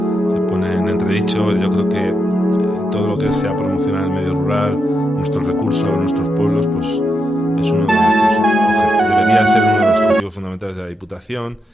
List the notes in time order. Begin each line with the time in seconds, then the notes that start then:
Already playing: F#3 A3 E4 G#4
3.15 D3 B3 C#4 A4
5.65 E3 B3 C#4 G#4
7.87 G#3 A3 E4 F#4 C#5 A5
8.44 G#5
8.99 F#5
9.82 E5
10.10 C#5